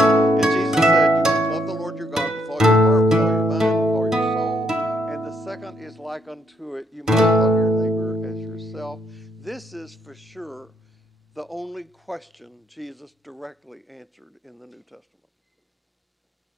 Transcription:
guzheng
Already playing: A2 A3 B3 C#4 E4 F#4 A4 B4
0.00 C#5
0.43 C#5
0.73 E3 F#5
0.82 E5
1.25 C#5
2.16 B4
2.60 A2
2.64 A4
3.11 E3
3.60 A3
4.12 B3
4.69 E4
7.08 A2
7.12 E3
7.17 A3 A4

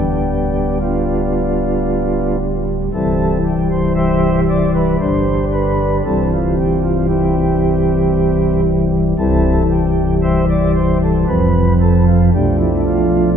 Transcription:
pipe organ
Already playing: D1 D2 G3 B3 D4 G4
0.81 B3 D4 F4
2.93 C1 C2 E3 G3 C4 E4 A4
3.46 G4
3.71 C5
3.96 G4 C5 E5
4.49 D5
4.74 B4
5.00 G1 G2 D3 G3 D4 C5
5.53 B4
6.05 C1 C2 E3 G3 C4 A4
6.33 F4
6.58 G4
6.84 F4
7.09 C4 E4 G4
9.18 C1 C2 E3 G3 C4 E4 A4
9.71 G4
10.23 G4 C5 E5
10.49 D5
10.75 C5
11.03 A4
11.28 F1 F2 F3 C4 B4
11.81 A4
12.07 F4
12.33 B1 B2 F3 A3 D4 G4
12.59 E4
12.86 F4

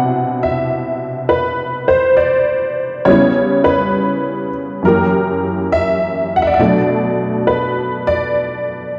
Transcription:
honky-tonk piano
Already playing: B2 C3 D4 E4 F#5
0.43 E5
1.29 B4
1.88 C5
2.17 D5
3.05 C#3 G3 B3 C#5
3.10 E4
3.64 B4
4.82 F#2 E3 A#3 A#4
4.87 G4
5.72 E5
6.36 F#5
6.42 E5
6.47 D5
6.54 E5
6.59 B2 F#3 A3 D4 D5
7.47 B4
8.07 D5

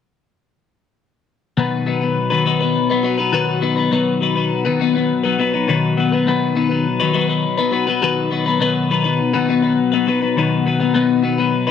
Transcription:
clean electric guitar
1.57 B2 D#3 F#3 B3 D#4 B4
1.86 F#3 B3 D#4 B4
2.01 F#3 B3 D#4 B4
2.30 B2 D#3 F#3 B3 D#4 B4
2.46 F#3 B3 D#4 B4
2.61 F#3 B3 D#4 B4
2.90 F#3 B3 D#4 B4
3.03 F#3 B3 D#4 B4
3.18 F#3 B3 D#4 B4
3.32 B2 D#3 F#3 B3 D#4 B4
3.61 F#3 B3 D#4 B4
3.76 F#3 B3 D#4 B4
3.91 B2 D#3 F#3 B3 D#4 B4
4.21 F#3 B3 D#4 B4
4.35 F#3 B3 D#4 B4
4.65 B2 D#3 F#3 B3 D#4 B4
4.80 F#3 B3 D#4 B4
4.95 F#3 B3 D#4 B4
5.23 F#3 B3 D#4 B4
5.39 F#3 B3 D#4 B4
5.54 F#3 B3 D#4 B4
5.67 B2 D#3 F#3 B3 D#4 B4
5.97 F#3 B3 D#4 B4
6.12 F#3 B3 D#4 B4
6.27 B2 D#3 F#3 B3 D#4 B4
6.55 F#3 B3 D#4 B4
6.69 F#3 B3 D#4 B4
7.00 B2 D#3 F#3 B3 D#4 B4
7.13 F#3 B3 D#4 B4
7.28 F#3 B3 D#4 B4
7.58 F#3 B3 D#4 B4
7.71 F#3 B3 D#4 B4
7.87 F#3 B3 D#4 B4
8.02 B2 D#3 F#3 B3 D#4 B4
8.31 F#3 B3 D#4 B4
8.46 F#3 B3 D#4 B4
8.60 B2 D#3 F#3 B3 D#4 B4
8.90 F#3 B3 D#4 B4
9.04 F#3 B3 D#4 B4
9.33 B2 D#3 F#3 B3 D#4 B4
9.48 F#3 B3 D#4 B4
9.62 F#3 B3 D#4 B4
9.92 F#3 B3 D#4 B4
10.07 F#3 B3 D#4 B4
10.21 F#3 B3 D#4 B4
10.37 B2 D#3 F#3 B3 D#4 B4
10.66 F#3 B3 D#4 B4
10.80 F#3 B3 D#4 B4
10.94 B2 D#3 F#3 B3 D#4 B4
11.23 F#3 B3 D#4 B4
11.38 F#3 B3 D#4 B4
11.67 D#4 B4

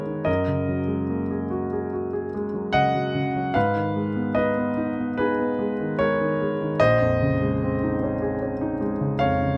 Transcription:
grand piano
Already playing: G#2 D#3 G#3 B3 D#4 G#4 A#4 B4 C#5
0.06 D#3
0.25 F#2 A#4 D#5
0.47 C#3
0.69 F#3
0.87 G#3
1.09 A#3
1.31 G#4
1.50 F#4
1.73 G#4
1.93 F#4
2.13 G#4
2.34 G#3
2.54 F#3
2.73 C#3 D#5 F#5
2.95 F#3
3.15 C#3
3.36 F#3
3.54 G#2 B4 F5
3.76 D#3
3.96 G#3
4.16 B3
4.35 D#4 B4 D#5
4.57 B3
4.77 D#4
4.99 B3
5.17 D#4 G#4 B4
5.39 B3
5.59 G#3
5.80 D#3
5.99 G#3 A#4 C#5
6.21 D#3
6.41 G#3
6.61 D#3
6.80 A#1 C5 D#5
7.01 F2
7.22 C#3
7.42 G#3
7.63 C4
7.83 D#4
8.03 C#4
8.22 G#4
8.42 C#4
8.61 D#4
8.81 G#3
9.01 C#3
9.19 F2 C#5 F5
9.41 C#3

